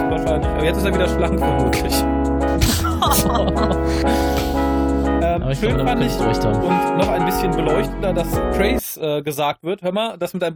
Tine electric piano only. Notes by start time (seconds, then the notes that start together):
Already playing: C#3 C#4 E4 B4 F#5
0.41 C#3 C#4 E4 B4 D#5
0.91 C#3 C#4 E4 B4 E5
1.40 C#3 C#4 E4 B4 F#5
1.90 C#3 C#4 E4 B4 E5
2.39 C#3 C#4 E4 B4 D#5
3.05 C#3 C#4 E4 B4 D#5
3.55 C#3 C#4 E4 B4 E5
4.04 C#3 C#4 E4 B4 F#5
4.54 C#3 C#4 E4 B4 E5
5.03 C#3 C#4 E4 B4 D#5
5.69 F#3 C#4 G#4 A#4 E5
6.19 F#3 C#4 G#4 A#4 F#5
6.68 F#3 C#4 G#4 A#4 G#5
7.17 F#3 C#4 G#4 A#4 F#5
7.66 F#3 C#4 G#4 A#4 E5
8.32 B3 F#4 G#4 A4 C#5 D#5